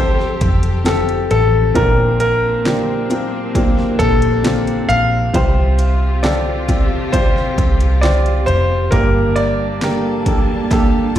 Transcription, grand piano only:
Already playing: C5
0.86 A4
1.31 A4
1.75 A#4
2.20 A#4
3.99 A4
4.89 F5
6.23 D5
7.12 C5
8.01 D5
8.46 C5
8.91 A#4
9.36 D5

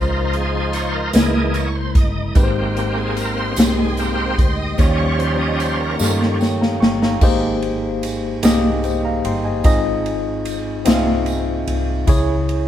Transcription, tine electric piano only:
Already playing: C#3 G#3 C#4 F4 C5
1.13 C#3 G#3 C#4 E4 G#4
1.21 A#4
2.35 G#2 G#3 D#4 G4 B4
2.43 C5
3.57 G#3 D#4 G4 G#4
3.65 A#4
4.78 D#3 A#3 D#4 G4 C#5
5.99 A#3 D#4 G4 A4
6.07 A#4
6.41 C#5 G5
6.61 F5 A#5
6.80 G5 C#6
7.02 F5 A#5
7.21 G#2 A#3 D#4 G4 G#4 C5
8.43 A#3 D#4 G4 G#4 D#5
8.84 C5 G5
9.05 F5 A#5
9.26 G5 C6
9.44 D#5 G#5
9.64 G#2 C4 D#4 F4 G#4 D#5
10.85 C4 D#4 F4 G#4 E5
10.94 F5
12.07 C#3 E4 G#4 C#5

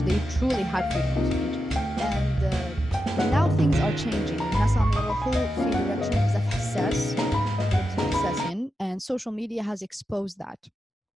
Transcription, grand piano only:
0.54 G5
0.79 F5
0.95 D#5
1.15 C3 F3 A#3 D#4
1.76 G5
2.00 F5
2.16 D#5
2.94 G5
3.17 C#3 F#3 B3 D#4 F#5
3.35 D#5
3.72 D#3 G#3 C#4 F4
4.12 C#3 F#3 B3 D#4
4.40 A#5
4.55 B5
4.80 C#6
4.96 D#6
5.09 B5
5.22 G#5
5.35 D#5
5.57 B2 F3 A#3 C#4 F5
5.74 F#5
5.97 C#3 F#3 B3 F#4
6.01 D#5
6.16 F5
6.77 C#3 F#3 B3 D#4
7.17 C#3 F#3 B3 D#4 A#5
7.34 B5
7.58 D#5
7.74 F#5
7.98 C#3 F#3 B3 D#4 A#5
8.14 B5
8.40 A#5

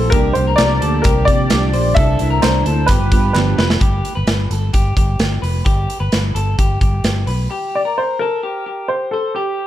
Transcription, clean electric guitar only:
Already playing: C5
0.13 G4
0.47 A#4
0.82 A4
1.05 G4
1.27 G4
1.74 C5
1.96 A4
2.30 A#4
2.66 A4
2.89 G4
3.12 G4
3.58 B4
3.80 G4
4.15 B4
4.51 A4
4.73 G4
4.97 G4
5.42 B4
5.65 G4
6.00 B4
6.35 A4
6.59 G4
6.81 G4
7.27 B4
7.51 G4
7.85 A#4
8.21 A4
8.43 G4
8.66 G4
9.13 C5
9.36 G4

